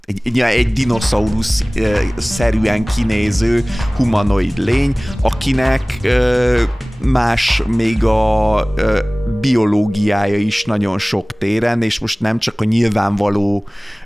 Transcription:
0.58 sub bass G1, acid bass G2, ambient pad D3 G3 A#3, kick, closed hi-hat, cabasa, shaker
0.69 closed hi-hat
0.81 acid bass A#2, snare, open hi-hat, mid tom, cabasa, shaker
0.92 acid bass G3, closed hi-hat, cabasa
1.04 acid bass F2, kick, snare, clap, closed hi-hat, cabasa, shaker
1.15 cabasa
1.27 sub bass D2, acid bass G3, snare, open hi-hat, mid tom, cabasa, shaker
1.39 closed hi-hat, cabasa
1.50 sub bass D1, kick, closed hi-hat, cabasa, shaker
1.62 acid bass G2, finger snap, snare, mid tom
1.73 sub bass G1, open hi-hat, cabasa, shaker
1.85 acid bass G2, snare, closed hi-hat, cabasa
1.96 sub bass G1, finger snap, kick, snare, clap, closed hi-hat, cabasa, shaker
2.08 closed hi-hat, cabasa
2.19 sub bass D2, acid bass A#2, snare, open hi-hat, mid tom, cabasa, shaker
2.31 acid bass G3, closed hi-hat, cabasa
2.42 acid bass F2, kick, closed hi-hat, cabasa, shaker
2.54 closed hi-hat
2.65 acid bass G3, snare, open hi-hat, mid tom, cabasa, shaker
2.77 closed hi-hat, cabasa
2.88 kick, snare, clap, closed hi-hat, cabasa, shaker
3.00 acid bass G2, clap, cabasa
3.11 sub bass D2, finger snap, snare, open hi-hat, mid tom, cabasa, shaker
3.23 acid bass G2, snare, closed hi-hat, cabasa
3.35 kick, closed hi-hat, cabasa, shaker
3.46 snare, mid tom
3.57 sub bass G1, acid bass A#2, open hi-hat, cabasa
3.69 sub bass F1, acid bass G3, snare, closed hi-hat, cabasa
3.81 acid bass F2, finger snap, kick, snare, clap, closed hi-hat, cabasa, shaker
3.92 closed hi-hat, cabasa
4.04 sub bass G2, acid bass G3, snare, open hi-hat, cabasa, shaker
4.15 snare, closed hi-hat, cabasa
4.27 sub bass G1, kick, closed hi-hat, cabasa, shaker
4.38 acid bass G2, closed hi-hat
4.50 snare, open hi-hat, mid tom, cabasa, shaker
4.62 acid bass G2, closed hi-hat, cabasa
4.73 acid bass G2, kick, snare, clap, closed hi-hat, cabasa, shaker
4.85 cabasa
4.96 sub bass D2, acid bass A#2, snare, open hi-hat, mid tom, cabasa, shaker
5.07 acid bass G3, closed hi-hat, cabasa
5.19 sub bass D1, acid bass F2, kick, closed hi-hat, cabasa, shaker
5.31 finger snap, snare, mid tom
5.42 sub bass G1, acid bass G3, open hi-hat, cabasa, shaker
5.54 snare, closed hi-hat, cabasa
5.65 sub bass G1, finger snap, kick, snare, clap, closed hi-hat, cabasa, shaker
5.77 acid bass G2, closed hi-hat, cabasa
5.88 sub bass D2, snare, open hi-hat, mid tom, cabasa, shaker
6.00 acid bass G2, closed hi-hat, cabasa
6.11 kick, closed hi-hat, shaker
6.23 closed hi-hat
6.35 snare, open hi-hat, mid tom, shaker
6.46 kick, closed hi-hat
6.58 kick, snare, clap, closed hi-hat, shaker
6.69 clap
6.81 finger snap, snare, open hi-hat, mid tom, shaker
6.92 snare, closed hi-hat
7.04 kick, closed hi-hat, shaker
7.15 snare, mid tom
7.27 open hi-hat
7.38 snare, closed hi-hat
7.50 finger snap, kick, snare, clap, closed hi-hat, shaker
7.62 closed hi-hat
7.73 snare, open hi-hat, shaker
7.85 snare, closed hi-hat
7.96 sub bass G1, acid bass G2, ambient pad G3 G4 A#4 D5, kick, crash

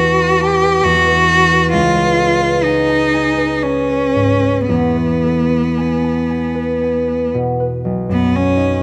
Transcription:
Already playing: harp E2 B4 A5, cello F#4
0.18 harp B5
0.40 cello G4, harp A5
0.63 harp B4
0.84 harp E2, cello F#4
1.07 harp B4
1.28 harp A#4
1.51 harp B4
1.73 harp C#2, cello F4
1.95 harp B4
2.16 harp A4
2.41 harp B4
2.64 cello D#4, harp G#5
2.89 harp A5
3.13 harp G#5
3.37 harp B4
3.63 cello C#4, harp G#5
3.89 harp B4
4.15 harp G#2
4.41 harp B4
4.69 harp E2, cello B3
4.97 harp B4
5.24 harp A4
5.50 harp B4
5.77 harp G#5
6.03 harp A5
6.29 harp G#5
6.55 harp B4
6.82 harp G#5
7.08 harp B4
7.34 harp B2
7.60 harp B4
7.85 harp B1
8.09 harp F#2, cello B3
8.32 harp C#4, cello C#4
8.56 harp D#4

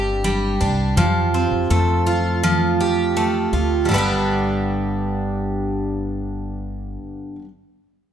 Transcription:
Already playing: upright bass G1, twelve-string acoustic guitar G2 G3 C4 D4 G4
0.24 twelve-string acoustic guitar G3
0.61 upright bass C2, twelve-string acoustic guitar D4
0.97 upright bass F2, twelve-string acoustic guitar F3
1.34 twelve-string acoustic guitar C4
1.52 upright bass F2
1.70 upright bass F2, twelve-string acoustic guitar A3
2.06 twelve-string acoustic guitar F4
2.43 twelve-string acoustic guitar F3
2.81 twelve-string acoustic guitar G4
3.17 twelve-string acoustic guitar A3
3.53 upright bass D2, twelve-string acoustic guitar F4
3.85 twelve-string acoustic guitar G2 D3
3.89 upright bass G1, twelve-string acoustic guitar G3
3.94 twelve-string acoustic guitar B3 D4
3.98 twelve-string acoustic guitar G4

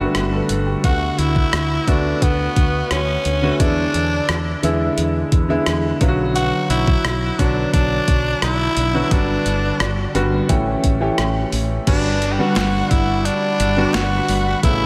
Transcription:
Already playing: grand piano D3 G3 A3 B3
0.00 grand piano F#4
0.04 grand piano B3
0.15 fretless electric bass G1, grand piano B4, cross-stick, closed hi-hat
0.32 grand piano A4
0.49 fretless electric bass G1, closed hi-hat
0.67 grand piano G4
0.83 fretless electric bass D2, grand piano D3 A3 B3 F#4, tenor saxophone F#4, kick, closed hi-hat
1.18 fretless electric bass D2, tenor saxophone E4, closed hi-hat
1.36 kick
1.53 fretless electric bass D2, cross-stick, closed hi-hat
1.87 fretless electric bass D2, grand piano D3 A3 B3 F#4, tenor saxophone D4, kick, closed hi-hat
2.22 fretless electric bass D2, tenor saxophone B3, kick, closed hi-hat
2.56 fretless electric bass D2, kick, closed hi-hat
2.91 fretless electric bass D2, tenor saxophone C#4, cross-stick, closed hi-hat
3.25 fretless electric bass D2, closed hi-hat
3.42 grand piano D3 A3 B3 F#4
3.59 fretless electric bass E2, grand piano D3 G#3 B3 E4, tenor saxophone D4, kick, closed hi-hat
3.94 fretless electric bass E2, closed hi-hat
4.29 fretless electric bass E2, cross-stick, closed hi-hat
4.63 fretless electric bass E2, grand piano D3 G#3 B3 E4, closed hi-hat
4.97 fretless electric bass E2, closed hi-hat
5.32 fretless electric bass E2, kick, closed hi-hat
5.49 grand piano D3 G#3 B3 E4
5.66 fretless electric bass E2, cross-stick, closed hi-hat
6.00 fretless electric bass B1, grand piano D3 F#3 B3 F4, kick, closed hi-hat
6.08 grand piano F#4
6.35 tenor saxophone F#4, closed hi-hat
6.70 fretless electric bass B1, tenor saxophone E4, closed hi-hat
6.87 kick
7.04 fretless electric bass B1, cross-stick, closed hi-hat
7.38 fretless electric bass B1, grand piano D3 F#3 B3 F#4, tenor saxophone D4, kick, closed hi-hat
7.74 fretless electric bass B1, tenor saxophone D4, kick, closed hi-hat
8.08 fretless electric bass B1, kick, closed hi-hat
8.42 fretless electric bass B1, tenor saxophone E4, cross-stick, closed hi-hat
8.77 fretless electric bass B1, closed hi-hat
8.94 grand piano D3 F#3 B3 F#4
9.11 fretless electric bass G1, grand piano D3 G3 B3 F#4, tenor saxophone D4, kick, closed hi-hat
9.46 fretless electric bass G1, closed hi-hat
9.80 fretless electric bass G1, cross-stick, closed hi-hat
10.14 fretless electric bass G1, grand piano D3 G3 B3 F#4, closed hi-hat
10.49 fretless electric bass A1, grand piano E3 A3 C#4 G4, kick, closed hi-hat
10.84 fretless electric bass A1, kick, closed hi-hat
11.00 grand piano E3 A3 C#4 G4
11.18 fretless electric bass A1, cross-stick, closed hi-hat
11.52 fretless electric bass A1, open hi-hat
11.87 fretless electric bass G1, grand piano D3 G3 B3 F#4, analog synth pad G3 D5 F#5 B5, tenor saxophone D4, kick, closed hi-hat, crash
12.22 closed hi-hat
12.32 tenor saxophone G4
12.39 grand piano D3 G3 B3 F#4, tenor saxophone F#4
12.56 fretless electric bass G1, snare, clap, closed hi-hat
12.91 fretless electric bass G1, tenor saxophone E4, kick, closed hi-hat
13.25 tenor saxophone D4, closed hi-hat
13.60 fretless electric bass G1, closed hi-hat
13.77 grand piano D3 G3 B3 F#4
13.94 fretless electric bass G1, tenor saxophone F#4, snare, clap, closed hi-hat
14.28 fretless electric bass G1, open hi-hat
14.63 fretless electric bass A1, grand piano C#3 A3 B3 E4, tenor saxophone E4, analog synth pad A4 C#5 E5, kick, closed hi-hat

